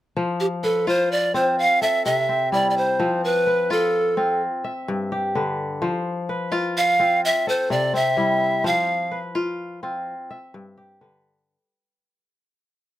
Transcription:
0.17 kora F3 C5
0.40 pan flute G4
0.63 pan flute A4, kora B4
0.87 kora F4, pan flute C5
1.12 pan flute D5
1.34 kora C4 F4, pan flute C5
1.59 pan flute F5
1.82 kora A4, pan flute E5
2.05 kora C3, pan flute E5
2.29 kora C4
2.52 kora G3 E4, pan flute D5
2.70 pan flute D5
2.77 pan flute C5
2.99 kora F3 C4
3.24 pan flute B4
3.47 kora B4
3.70 kora F4, pan flute A4
4.17 kora C4 F4
4.64 kora E5
4.88 kora G2
5.12 kora G4
5.35 kora D3 B4
5.82 kora F3 C5
6.29 kora B4
6.52 kora F4
6.77 pan flute F5
7.00 kora C4 F4
7.25 pan flute E5
7.47 kora A4, pan flute C5
7.70 kora C3, pan flute D5
7.94 kora C4, pan flute E5
8.17 kora G3 E4
8.64 kora F3 C5, pan flute F5
9.11 kora B4
9.35 kora F4
9.83 kora C4 F4
10.30 kora E5
10.54 kora G2
10.78 kora G4
11.01 kora D3 B4

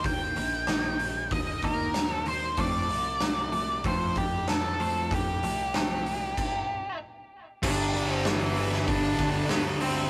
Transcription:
0.04 picked electric bass D#2, clean electric guitar D#3 A#3, lead electric guitar G5, kick, open hi-hat
0.36 picked electric bass A#1, clean electric guitar D#3 A#3, open hi-hat
0.67 clean electric guitar D#3 A#3 D#4, snare, open hi-hat
0.99 clean electric guitar D#3 A#3, open hi-hat
1.31 picked electric bass D#2, clean electric guitar D#3 A#3, lead electric guitar D#5, kick, open hi-hat
1.62 clean electric guitar D#3 A#3 D#4, lead electric guitar A#4, kick, open hi-hat
1.94 clean electric guitar D#3 A#3, snare, open hi-hat
2.11 lead electric guitar A4
2.26 clean electric guitar D#3 A#3, lead electric guitar C5, open hi-hat
2.57 picked electric bass F2, clean electric guitar F3 A3 C4, lead electric guitar D5, kick, open hi-hat
2.89 picked electric bass C2, clean electric guitar F3 A3, open hi-hat
3.20 clean electric guitar F3 A3, snare, open hi-hat
3.52 clean electric guitar F3 A3, open hi-hat
3.84 picked electric bass F2, clean electric guitar F3 A3 C4, lead electric guitar C5, kick, open hi-hat
4.16 clean electric guitar F3 A3, lead electric guitar G4, kick, open hi-hat
4.48 clean electric guitar F3 A3, lead electric guitar A4, snare, open hi-hat
4.80 clean electric guitar F3 A3 C4, open hi-hat
5.11 picked electric bass F2, clean electric guitar F3 A3, lead electric guitar G4, kick, open hi-hat
5.43 picked electric bass C2, clean electric guitar F3 A3, open hi-hat
5.74 clean electric guitar F3 A3 C4, snare, open hi-hat
6.06 clean electric guitar F3 A3, open hi-hat
6.37 kick, crash
7.62 picked electric bass G1, distorted electric guitar G2 D3 G3, lead electric guitar D4 D5, kick, crash
7.95 picked electric bass G1, distorted electric guitar G2 D3 G3, open hi-hat
8.12 lead electric guitar C4
8.25 distorted electric guitar G2 D3 G3, lead electric guitar E3 E4, snare, open hi-hat
8.56 distorted electric guitar G2 D3 G3, open hi-hat
8.72 snare
8.88 picked electric bass G1, distorted electric guitar G2 D3 G3, lead electric guitar D4 D5, kick, open hi-hat
9.18 picked electric bass D2, distorted electric guitar G2 D3 G3, kick, snare, open hi-hat
9.49 distorted electric guitar G2 D3 G3, lead electric guitar B3 B4, snare, open hi-hat
9.81 distorted electric guitar G2 D3 G3, lead electric guitar C4 C5, open hi-hat

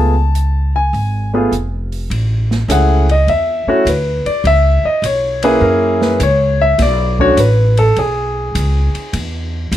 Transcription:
Already playing: upright bass C#2, grand piano A3 B3 F4 G#4 A5
0.35 closed hi-hat
0.76 grand piano G#5
0.93 upright bass G#1, open hi-hat
1.34 grand piano A3 B3 F4 G#4
1.52 upright bass F1, closed hi-hat
1.92 open hi-hat
2.10 upright bass A1, ride
2.51 snare
2.68 upright bass C#2, grand piano A3 C#4 E4 G#4 F#5, hi-hat pedal, ride
3.09 grand piano D#5, ride
3.27 upright bass E2, grand piano E5, ride
3.67 grand piano A3 C#4 E4 F#4 C#5, muted upright bass stroke
3.85 upright bass D2, grand piano B4, hi-hat pedal, ride
4.25 grand piano D5, muted upright bass stroke, ride
4.44 upright bass C#2, grand piano E5, ride
4.84 grand piano D#5, muted upright bass stroke
5.02 upright bass B1, grand piano C#5, hi-hat pedal, ride
5.43 grand piano A#3 C#4 E4 G#4 B4, ride
5.61 upright bass F#2, grand piano A#4
6.01 grand piano B4, snare
6.20 upright bass C#2, grand piano C#5, hi-hat pedal, ride
6.61 grand piano E5
6.78 upright bass B1, grand piano D5, snare, ride
7.19 grand piano A3 C#4 D4 F#4 C#5, kick
7.37 upright bass A1, grand piano B4, hi-hat pedal, ride
7.77 grand piano A4, ride
7.96 upright bass B1, grand piano G#4, ride
8.55 upright bass C#2, hi-hat pedal, ride
8.94 muted upright bass stroke, ride
9.13 upright bass E2, ride
9.72 upright bass F2, hi-hat pedal, ride

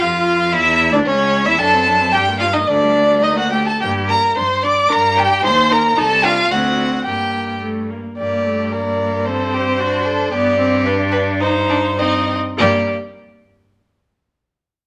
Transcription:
0.00 cello F2, viola F4, violin F4 F5
0.52 cello E2, violin E4 E5, viola E4
0.92 cello D2, violin D4 D5, viola D4
1.05 cello C#2, violin C#4 C#5, viola C#4
1.45 cello E2, violin E4 E5, viola E4
1.59 cello F#2, viola D4, violin A4 A5
1.74 viola C4
1.87 viola D4
2.01 viola C4
2.12 cello G2, viola G3, violin G4 G5
2.29 viola A#3
2.39 viola G3, violin F4 F5
2.53 viola A#3, violin D#4 D#5
2.66 cello D2, viola A3, violin D4 D5
2.83 viola G3
2.97 viola A3
3.11 viola G3
3.22 viola A#3, violin D#4 D#5
3.37 violin F#4 F#5
3.52 viola A3, violin G4 G5
3.66 violin A4 A5
3.80 cello G2, viola A#3, violin G4 G5
4.08 viola A#3, violin A#4 A#5
4.36 cello G2, viola D4, violin C5 C6
4.63 viola D4, violin D5 D6
4.89 cello G2, viola D4, violin A#4 A#5
5.17 viola D4, violin G4 G5
5.43 cello D#2, viola D#4, violin C5 C6
5.70 viola D#4, violin A#4 A#5
5.97 cello C2, viola D#4, violin A4 A5
6.24 viola D4, violin F4 F5
6.51 cello D2, viola C4, violin F#4 F#5
7.04 cello G2, viola A#3, violin G4 G5
7.61 viola A3
7.90 viola A#3
8.16 cello G2, viola A#3, violin G4 D5
8.45 viola A3
8.71 viola A#3, violin A#4 D5
9.26 viola C4, violin A4 C5
9.54 violin G4
9.79 viola D4, violin F#4
10.05 violin A4
10.32 cello G2, viola B3, violin G4 D5
10.59 viola C4
10.85 viola D4, violin B4
11.12 violin B4
11.40 viola D#4, violin D#4 C5
11.70 violin D4
11.98 violin C4 D#5, viola D#4
12.58 cello G2, viola A#3, violin G4 D5

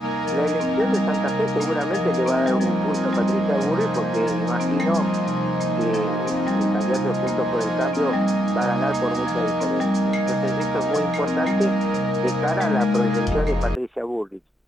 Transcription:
Already playing: marimba A#3, harmonium A#3 D#4 G#5, synth drone A#4
0.27 marimba F3, shaker
0.48 shaker
0.60 marimba C4, shaker
0.80 marimba G3
0.94 shaker
1.14 shaker
1.27 marimba C3, shaker
1.48 shaker
1.60 marimba A#3, shaker
1.81 shaker
1.93 marimba F3, shaker
2.14 shaker
2.26 marimba C4, shaker
2.46 marimba G3, shaker
2.58 harmonium F3 A#3 D#4, marimba F3, synth drone F3 D#4, shaker
2.62 harmonium G#5
2.93 marimba C4, shaker
3.13 marimba G3, shaker
3.28 shaker
3.60 marimba C3, shaker
3.81 shaker
3.93 marimba A#3, shaker
4.14 shaker
4.26 marimba F3, shaker
4.48 shaker
4.60 marimba C4, shaker
4.80 marimba G3, claves
4.94 shaker
5.14 shaker
5.27 marimba C3, shaker
5.60 marimba A#3, shaker
5.81 shaker
5.94 marimba F3, shaker
6.27 marimba C4, shaker
6.47 marimba G3, shaker
6.61 shaker
6.81 shaker
6.94 marimba C3, shaker
7.14 shaker
7.27 marimba A#3, shaker
7.60 marimba F3, shaker
7.81 shaker
7.92 harmonium A#3 D#4 G#5, marimba C4, synth drone A#4, shaker
8.13 marimba G3
8.28 shaker
8.48 shaker
8.60 marimba C3, shaker
8.93 marimba A#3, shaker
9.15 shaker
9.27 marimba F3, shaker
9.48 shaker
9.60 marimba C4, shaker
9.80 marimba G3, shaker
9.95 shaker
10.13 claves
10.27 marimba C3, shaker
10.48 shaker
10.60 marimba A#3, shaker
10.81 shaker
10.93 marimba F3, shaker
11.14 claves, shaker
11.27 marimba C4, shaker
11.46 marimba G3, claves, shaker
11.61 shaker
11.81 shaker
11.94 marimba C3, shaker
12.14 shaker
12.27 marimba C3, shaker
12.48 shaker
12.60 marimba G#3, shaker
12.80 marimba G#3, shaker
12.94 marimba C3, shaker
13.14 marimba F4, shaker
13.25 analog synth bass F1, synth drone D#3 F4, marimba F3, harmonium A#3 D#4 G#4, kick, closed hi-hat, shaker
13.47 claves, shaker
13.61 shaker

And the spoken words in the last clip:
la elección de Santa Fe seguramente le va a dar un impulso a Patricia Burri porque imagino que el candidato de Juntos por el Cambio va a ganar por mucha diferencia. Entonces, esto es muy importante de cara a la proyección de Patricia Burrich.